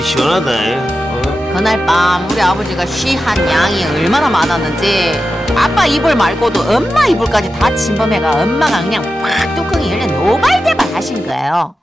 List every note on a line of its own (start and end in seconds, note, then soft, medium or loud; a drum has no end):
0.00 0.84 D#2 loud
0.00 0.13 D#3 medium
0.00 1.20 G3 medium
0.00 0.17 A#3 medium
0.00 1.20 A#3 medium
0.00 0.17 D#4 medium
0.00 0.50 D#4 medium
0.00 1.20 D#4 medium
0.00 0.18 G4 medium
0.00 0.50 G4 medium
0.00 1.20 G4 medium
0.00 0.19 A#4 medium
0.00 1.25 D#5 medium
0.17 0.86 A#3 medium
0.17 0.86 D#4 medium
0.17 0.87 G4 medium
0.17 0.87 A#4 medium
0.17 0.87 D5 medium
0.17 snare loud
0.17 clap medium
0.17 ride medium
0.21 0.52 A#4 medium
0.53 1.21 A#3 medium
0.53 1.21 D#4 medium
0.53 1.25 G4 medium
0.53 ride soft
0.88 1.21 D2 medium
0.88 ride medium
1.22 2.26 D#2 loud
1.22 2.30 D#3 medium
1.22 2.27 D#3 medium
1.22 2.30 G3 medium
1.22 2.28 C4 medium
1.22 1.93 C4 medium
1.22 2.63 C4 medium
1.22 1.93 D#4 medium
1.22 1.30 F4 medium
1.22 1.93 G4 medium
1.22 1.94 C5 medium
1.22 kick loud
1.22 ride medium
1.26 2.63 D#4 medium
1.26 2.63 G4 medium
1.26 2.28 G4 medium
1.26 1.32 D5 medium
1.33 1.97 D#5 medium
1.58 ride soft
1.94 ride medium
2.28 2.97 C2 loud
2.28 3.33 C3 medium
2.28 3.36 E3 medium
2.28 2.99 E3 medium
2.28 3.36 A#3 medium
2.28 3.34 C4 medium
2.28 2.99 C4 medium
2.28 3.36 G4 medium
2.28 3.00 G4 medium
2.28 3.00 A#4 medium
2.28 snare loud
2.28 clap loud
2.28 ride medium
2.33 3.00 C5 medium
2.65 ride soft
3.01 3.34 E1 medium
3.01 ride medium
3.35 4.39 F1 loud
3.35 4.41 F3 medium
3.35 4.05 G#3 medium
3.35 4.42 G#3 medium
3.35 4.42 C4 medium
3.35 4.05 C4 medium
3.35 4.06 F4 medium
3.35 3.73 F4 medium
3.35 4.41 G#4 medium
3.35 4.06 G#4 medium
3.35 4.40 G#4 medium
3.35 3.70 C5 loud
3.35 4.06 C5 medium
3.35 kick loud
3.35 ride medium
3.71 4.40 F4 medium
3.71 4.42 A#4 loud
3.71 ride soft
4.07 ride medium
4.41 5.10 A#1 medium
4.41 5.45 D3 medium
4.41 5.49 F3 medium
4.41 5.47 A#3 medium
4.41 5.11 A#3 medium
4.41 5.49 D4 medium
4.41 5.11 D4 medium
4.41 5.46 D4 medium
4.41 5.12 F4 medium
4.41 4.78 F4 medium
4.41 5.48 G#4 medium
4.41 5.12 G#4 medium
4.41 4.76 A#4 medium
4.41 5.13 A#4 medium
4.41 snare loud
4.41 clap medium
4.41 ride medium
4.77 5.46 F4 medium
4.77 5.45 G#4 medium
4.77 5.49 C5 loud
4.77 ride soft
5.13 5.46 A1 medium
5.13 ride medium
5.48 6.51 A#1 loud
5.48 6.52 A#2 medium
5.48 6.55 G3 medium
5.48 6.17 A#3 medium
5.48 6.53 A#3 medium
5.48 6.18 D#4 medium
5.48 6.55 D#4 medium
5.48 6.88 D#4 medium
5.48 6.18 G4 medium
5.48 6.88 G4 medium
5.48 5.55 G#4 medium
5.48 6.91 A#4 medium
5.48 6.19 A#4 medium
5.48 5.56 D5 medium
5.48 kick loud
5.48 ride medium
5.55 6.54 A#4 medium
5.55 6.22 D#5 medium
5.83 ride soft
6.19 ride medium
6.53 7.22 A#1 loud
6.53 7.57 A#2 medium
6.53 7.62 F3 medium
6.53 7.23 A#3 medium
6.53 7.59 A#3 medium
6.53 7.24 F4 medium
6.53 7.59 A#4 medium
6.53 7.24 A#4 medium
6.53 7.61 D5 medium
6.53 7.24 D5 medium
6.53 snare loud
6.53 clap medium
6.53 ride medium
6.90 7.07 F5 medium
6.90 ride soft
7.08 7.25 G5 medium
7.26 7.59 D2 medium
7.26 7.59 G#5 medium
7.26 kick loud
7.26 ride medium
7.60 9.34 D#2 loud
7.60 8.64 D#3 medium
7.60 9.69 G3 medium
7.60 8.29 A#3 medium
7.60 9.69 A#3 medium
7.60 9.69 D#4 medium
7.60 8.30 D#4 medium
7.60 7.99 D#4 medium
7.60 8.30 G4 medium
7.60 7.98 G4 medium
7.60 9.69 A#4 medium
7.60 8.31 A#4 medium
7.60 7.95 C5 loud
7.60 8.31 D#5 medium
7.60 kick loud
7.60 ride medium
7.96 9.01 D#4 medium
7.96 9.00 G4 medium
7.96 8.67 A#4 loud
7.96 ride soft
8.32 ride medium
8.67 9.36 A#3 medium
8.67 9.36 D#4 medium
8.67 9.37 G4 medium
8.67 9.01 A#4 medium
8.67 9.37 A#4 medium
8.67 9.37 F5 medium
8.67 snare loud
8.67 clap loud
8.67 ride medium
9.04 9.71 A#3 medium
9.04 9.71 D#4 medium
9.04 9.74 G4 loud
9.04 ride soft
9.38 9.71 E2 medium
9.38 ride medium
9.73 11.31 F2 loud
9.73 11.31 F3 medium
9.73 10.42 C4 medium
9.73 11.31 C4 medium
9.73 10.42 D#4 medium
9.73 11.31 D#4 medium
9.73 10.43 F4 medium
9.73 9.80 G4 medium
9.73 11.12 G4 loud
9.73 10.43 A4 medium
9.73 10.44 C5 medium
9.73 kick loud
9.73 ride medium
9.77 11.13 C4 medium
9.77 11.13 D#4 medium
9.77 11.31 A4 medium
10.09 ride soft
10.45 ride medium
10.79 11.31 C4 medium
10.79 11.31 D#4 medium
10.79 11.31 F4 medium
10.79 11.31 A4 medium
10.79 11.31 D#5 medium
10.79 snare loud
10.79 clap medium
10.79 ride medium
11.16 ride soft